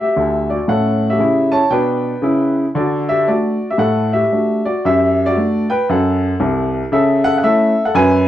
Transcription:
Already playing: E5
0.00 G4
0.16 D2 D3
0.50 F#4 D5
0.68 A2 C#4 A4 F#5
1.10 G4 E5
1.18 C#3 E4
1.52 C#5 A5
1.70 B2 D4 B4 G5
2.22 C#3 E4
2.75 D3 F#4 D5
3.09 G4 E5
3.27 A3 D4 F#4 D5
3.71 G4 E5
3.78 A2 A4 F#5
4.13 G4 E5
4.32 A3 D4 F#4
4.65 F#4 D5
4.85 F#2 G4 E5
5.26 F#4 D5
5.36 A3 D4
5.70 B4 G5
5.89 F#2 A4 F#5
6.40 C2 C3
6.92 C#3 A4 E5
7.24 A4 F#5
7.38 F#5
7.43 A3 C#4 E4 A4 E5
7.85 A4 F#5
7.95 F#2 B4 G#5

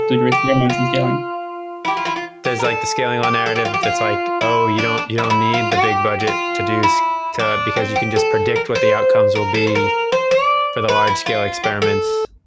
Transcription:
Already playing: A4
0.32 G4
0.69 F4
1.85 E4 G4
1.97 F4
2.05 E4 F4
2.16 F4
2.45 G4
2.59 A#4
2.64 A4
3.23 G4
3.46 A4
3.55 G4
3.65 F4
3.74 G4
3.83 F4
4.41 E4
4.78 D4
4.98 D4
5.18 E4
5.24 D4
5.30 E4
5.54 F4
5.72 G4
6.20 G4
6.27 F4
6.83 E4
7.39 D4
7.76 C4
7.96 G4
8.16 A4
8.56 A#4
8.75 C5
9.35 A#4
9.54 A4
9.67 C5
9.75 A#4
10.12 C5
10.31 D5
10.89 B4
11.07 E4
11.26 F4
11.64 G4
11.82 A4

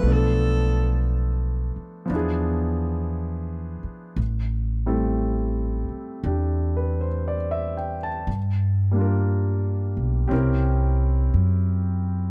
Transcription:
Already playing: B4
0.00 B1 F3 A3
0.05 B3 D4
0.10 A4
1.76 muted upright bass stroke
2.06 F3 B3
2.10 E2 D4 E4
2.16 G#4
3.83 muted upright bass stroke
4.16 A1
4.86 G3 A3 C4 E4 A4
5.89 muted upright bass stroke
6.24 E2 D4 G4
6.77 B4
7.01 C5
7.28 D5
7.51 E5
7.77 G5
8.03 A5
8.27 G2
8.91 G3 A#3
8.96 D4 F4
9.01 A#4
9.97 B1
10.28 C2 C4 C#4 G4
10.32 E4 A#4
11.34 F#2

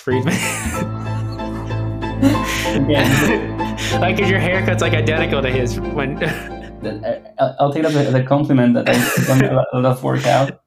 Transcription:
0.10 A1 A2 C4 E4 C5 A5
0.42 A2 E4 C5 A5
0.73 A1 A2 E4 C5 A5 E6
1.05 A2 E4 C5 A5
1.38 A1 A2 A3 E4 C5 A5
1.69 A2 E4 C5 A5
2.01 A1 A2 E4 C5 A5
2.33 A2 E4 C5 A5 C6
2.64 A1 A2 E4 C5 A5
2.68 A2
2.95 A2 E4 C5 A5
3.27 A1 A2 A3 E4 C5 A5
3.58 E4 C5 A5
3.62 A2
3.90 A1 A2 G3 F4 C5 G5
4.21 A2 F4 C5 G5
4.52 A1 A2 F4 C5 G5
4.83 A2 F4 C5 G5
5.16 A1 A2 A3 F4 C5 G5
5.48 A2 F4 C5 G5
5.81 A1 A2 F4 C5 G5
6.15 A2 F4 C5 G5
6.47 A1 A2 F4 C5 G5
6.80 A2 F4 C5 G5
7.13 A1 A2 A3 F4 C5 G5
7.47 A2 F4 C5 G5

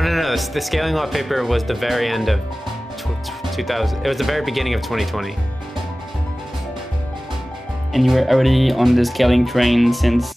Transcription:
Already playing: E2 G2 D3 G3 B3 D4 G4 A5
0.18 G2 D3 G3 B3 D4 G4 B4 D5 E5 G5, snare
0.33 C2 G2 E3 G3 B3 D4 G4 B4 D5 G5, snare, hi-hat pedal
0.57 G2 E3 G3 B3 D4 G4 B4 D5 F#5 G5, muted upright bass stroke, snare
0.66 snare
0.73 D2 D3 A3 D4 F#4 A4 D5 F#5, kick, snare
0.95 D3 A3 D4 F#4 A4 D5 F#5, snare
1.04 snare
1.11 G2 D3 A3 B3 D4 F#4 A4 D5 A5, snare, hi-hat pedal
1.34 D3 B3 D4 F#4 A4 D5 F#5, muted upright bass stroke, snare
1.43 snare
1.49 A2 D3 A3 D4 F#4 A4 D5 F#5, kick, snare
1.73 D3 A3 D4 F#4 A4 D5 F#5, muted upright bass stroke, snare
1.88 B2 D3 A3 B3 D4 F#4 A4 D5 F#5, snare, hi-hat pedal
2.08 A4 D5 A5, muted upright bass stroke
2.12 D3 B3 D4 F#4 F#5 A#5, snare
2.20 snare
2.27 C2 C3 G3 C4 E4 G4 C5 D5 E5 G5, kick, snare
2.50 C3 G3 C4 E4 G4 C5 E5 G5 A#5, snare
2.59 A5, snare
2.66 A2 C3 G3 A3 C4 E4 G4 C5 E5 G5 A#5, snare, hi-hat pedal
2.89 C3 A3 C4 E4 G4 C5 D5 E5 G5, muted upright bass stroke, snare
2.97 snare
3.04 A2 C3 G3 C4 E4 G4 C5 E5 G5 A#5, kick, snare
3.24 G4 C5 E5 A5
3.28 C3 G3 C4 E4 G5 A#5, muted upright bass stroke, snare
3.43 F2 C3 G3 A3 C4 E4 G4 C5 D5 E5 G5, snare, hi-hat pedal
3.66 C3 A3 C4 E4 G4 C5 E5 G5 A#5, muted upright bass stroke, snare
3.75 snare
3.82 G1 G2 D3 G3 B3 D4 G4 B4 D5 G5, kick, snare
4.05 G2 D3 G3 B3 D4 G4 B4 D5 G5, muted upright bass stroke, snare
4.14 snare
4.21 C2 G2 E3 G3 B3 D4 G4 B4 D5 G5, snare, hi-hat pedal
4.39 A5
4.44 G2 E3 G3 B3 D4 G4 B4 D5 G5 A#5, muted upright bass stroke, snare
4.52 snare
4.60 D2 G2 D3 G3 B3 D4 G4 B4 D5 G5 D6, kick, snare
4.82 G2 D3 G3 B3 D4 G4 B4 D5 G5 A#5, snare
4.91 snare
4.98 E2 G2 E3 G3 B3 D4 G4 B4 D5 G5, snare, hi-hat pedal
5.21 G2 E3 G3 B3 D4 G4 B4 D5 G5 B5, muted upright bass stroke, snare
5.29 snare
5.37 G2 D3 G3 B3 D4 G4 B4 D5 G5, kick, snare
5.60 G2 D3 G3 B3 D4 G4 B4 D5 G5, muted upright bass stroke, snare
5.68 snare
5.75 F2 G2 E3 G3 B3 D4 G4 B4 D5 G5 A5, snare, hi-hat pedal
5.88 B5
5.98 G2 E3 G3 B3 D4 G4 B4 D5 G5 A5, muted upright bass stroke, snare
6.07 snare
6.14 E2 G2 D3 G3 B3 D4 G4 B4 D5 G5 A5, kick, snare
6.26 B5
6.37 G2 D3 G3 B3 D4 G4 B4 D5 G5 A5, muted upright bass stroke, snare
6.45 snare
6.52 C2 G2 E3 G3 B3 D4 G4 B4 D5 G5 A5, snare, hi-hat pedal
6.64 F4 D5
6.75 G2 E3 G3 B3 D4 G4 B4 D5 G5, muted upright bass stroke, snare
6.91 G1 G2 D3 G3 B3 D4 G4 B4 D5 G5, kick, snare
7.13 G2 D3 B3 D4 G4 B4 D5 G5, muted upright bass stroke, snare
7.17 G3
7.23 snare
7.28 C2 G2 E3 G3 B3 D4 B4 D5 G5 A5, snare, hi-hat pedal
7.33 G4
7.51 G2 E3 B3 D4 G4 B4 D5 G5, snare
7.55 G3
7.67 D2 G2 D3 G3 B3 D4 G4 B4 D5 G5, kick, snare
7.91 G2 D3 G3 B3 D4 G4 B4 D5 G5 A5, snare
8.00 snare
8.06 E2 G2 E3 G3 B3 D4 G4 B4 D5 G5 A5, snare, hi-hat pedal
8.29 G2 E3 G3 B3 D4 G4 B4 D5 G5 B5, muted upright bass stroke, snare
8.45 G2 D3 G3 B3 D4 G4 B4 D5 G5 B5, kick, snare
8.68 G2 D3 G3 B3 D4 G4 B4 D5 G5, muted upright bass stroke, snare
8.77 snare
8.84 F2 G2 E3 G3 B3 D4 G4 B4 D5 G5, snare, hi-hat pedal
9.07 G2 E3 G3 B3 D4 G4 B4 D5 G5 A5, muted upright bass stroke, snare
9.22 E2 G2 D3 G3 B3 D4 G4 B4 D5 A5, kick, snare
9.45 G2 D3 G3 B3 D4 G4 B4 D5 G5 B5, muted upright bass stroke, snare
9.54 snare
9.60 C2 G2 E3 G3 B3 D4 G4 B4 D5 G5 B5, snare, hi-hat pedal
9.83 G2 E3 G3 B3 D4 G4 B4 D5 G5 C6, snare
9.99 C2 C3 G3 C4 E4 G4 C5 E5 G5, kick, snare
10.22 C3 G3 C4 E4 G4 C5 E5 G5 A5, snare

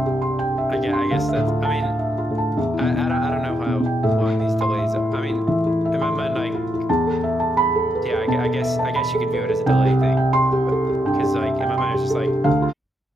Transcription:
Already playing: C2 G2 G4 E5 G5 C6
0.06 G4
0.22 C6
0.39 G5
0.58 E5
0.73 G4
0.86 G2
0.93 C6
1.11 D2 F5
1.28 E5
1.36 A2
1.47 F4
1.65 A5
1.82 F5
1.99 E5
2.18 F4
2.30 A2
2.38 A5
2.57 E2 E5
2.74 E4
2.81 B2
2.95 B2
3.11 G5
3.29 E5
3.49 E4
3.66 B2
3.80 B2
3.86 G5
4.03 A2 E5
4.21 E4
4.40 E5
4.61 C6
4.78 E5
4.96 E4
5.12 F4
5.30 E4
5.47 E3 E5
5.67 E4
5.85 E5
6.02 C6
6.20 E5
6.36 E4
6.54 F4
6.74 E4
6.89 E2 A5
7.07 A4
7.24 E5
7.40 A5
7.57 B5
7.76 A4
7.95 B4
8.12 A4
8.28 B2 A5
8.44 A4
8.62 E5
8.79 A5
8.96 B5
9.15 A4
9.33 B4
9.49 A4
9.66 C2 G5
9.85 G4
10.01 E5
10.17 G5
10.33 C6
10.52 G4
10.72 A4
10.89 G4
11.05 G2 G5
11.23 G4
11.42 E5
11.60 G5
11.78 C6
11.94 G4
12.10 A4
12.27 G4
12.44 D2 F5
12.62 F4

